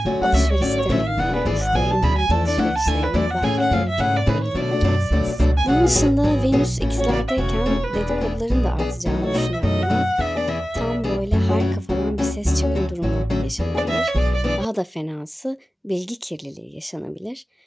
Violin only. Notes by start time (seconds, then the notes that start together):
0.23 F#5
0.34 E5
0.51 C#5
0.62 D5
0.79 C#5
0.92 E5
1.07 F5
1.20 F#5
1.36 B4
1.47 D5
1.63 F#5
1.75 G#5
1.91 A5
2.04 B5
2.18 G#5
2.31 A5
2.48 D5
2.59 F#5
2.76 A5
2.88 G#5
3.03 B4
3.16 D5
3.31 F#5
3.44 G#5
3.60 F#5
3.73 F5
3.89 E5
4.00 F#5
4.16 D5
4.28 B4
4.44 C#5
4.57 D5
5.57 G#5
5.70 F#5
7.00 C#5
7.12 D5
7.28 E5
7.38 C#5
7.84 B4
9.26 C#5
9.38 D#5
9.53 E5
9.65 D#5
9.82 F#5
10.21 E5
10.37 D5
10.49 E5
13.77 D5
13.89 E5
14.08 C#5
14.18 D5
14.35 D5
14.46 D5